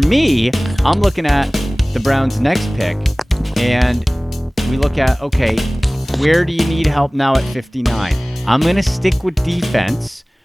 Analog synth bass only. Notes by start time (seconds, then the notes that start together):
0.03 F#1
0.54 F#1
0.79 F#1
1.29 F#1
1.54 F#1
1.79 G1
2.05 G#1
2.55 G#1
2.81 G#1
3.31 G#1
3.56 G#1
3.81 D#1
4.07 E1
4.58 E1
4.83 E1
5.33 E1
5.58 E1
5.83 C2
6.09 C#2
6.59 C#2
6.85 C#2
7.35 B1
7.86 B1
8.11 B1
8.62 B1
8.86 B1
9.37 B1
9.62 B1
9.88 A#1